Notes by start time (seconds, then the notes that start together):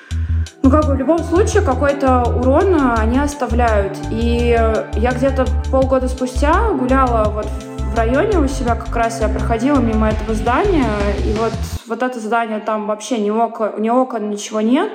0.11 E2 E3 E4 G4 F#5, closed hi-hat
0.29 E2
0.46 closed hi-hat
0.64 E2, closed hi-hat
0.82 E2, closed hi-hat
1.18 E2, closed hi-hat
1.36 E2, closed hi-hat
1.53 E2, closed hi-hat
1.71 E2, closed hi-hat
1.89 closed hi-hat
2.07 E2, closed hi-hat
2.25 E2, closed hi-hat
2.43 E2, closed hi-hat
2.61 E2, closed hi-hat
2.79 E1, closed hi-hat
2.96 D2 D3 D4 A4 G5, closed hi-hat
3.14 D1, closed hi-hat
3.32 closed hi-hat
3.50 D2, closed hi-hat
3.68 D2, closed hi-hat
4.03 A1, closed hi-hat
4.21 D2, closed hi-hat
4.39 D2, closed hi-hat
4.57 D2, closed hi-hat
4.75 closed hi-hat
4.93 D2, closed hi-hat
5.11 D2, closed hi-hat
5.28 D2, closed hi-hat
5.46 D2, closed hi-hat
5.64 D2, closed hi-hat
5.82 C2 C3 C4 E5, kick, closed hi-hat, riser
6.00 C2
6.18 closed hi-hat
6.35 C2, closed hi-hat
6.53 C2, closed hi-hat
6.89 C2, closed hi-hat
7.07 C2, closed hi-hat
7.25 C2, kick, closed hi-hat
7.43 C2, closed hi-hat
7.61 closed hi-hat
7.78 C2, closed hi-hat
7.96 C2, closed hi-hat
8.14 C2, closed hi-hat
8.32 C2, closed hi-hat
8.50 G1, closed hi-hat
8.68 C2 F#5, kick, closed hi-hat
8.86 G1, closed hi-hat
9.03 closed hi-hat
9.21 C2, closed hi-hat
9.39 C2, closed hi-hat
9.75 G1, closed hi-hat
9.93 C2, closed hi-hat
10.11 G1, kick, snare, closed hi-hat
10.29 G1, closed hi-hat, high tom
10.46 kick, closed hi-hat
10.64 G1, closed hi-hat, mid tom
10.82 C2, closed hi-hat, mid tom
11.00 C2, snare, closed hi-hat
11.18 C2, closed hi-hat, mid tom
11.36 C2, snare, closed hi-hat
11.54 E2 E3 B3 G4 F#5, kick, closed hi-hat, crash
11.72 E2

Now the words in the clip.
ну, как бы в любом случае какой-то урон они оставляют. И я где-то полгода спустя гуляла вот в районе у себя как раз, я проходила мимо этого здания, и вот, вот это здание там вообще ни окон, ни окон, ничего нет,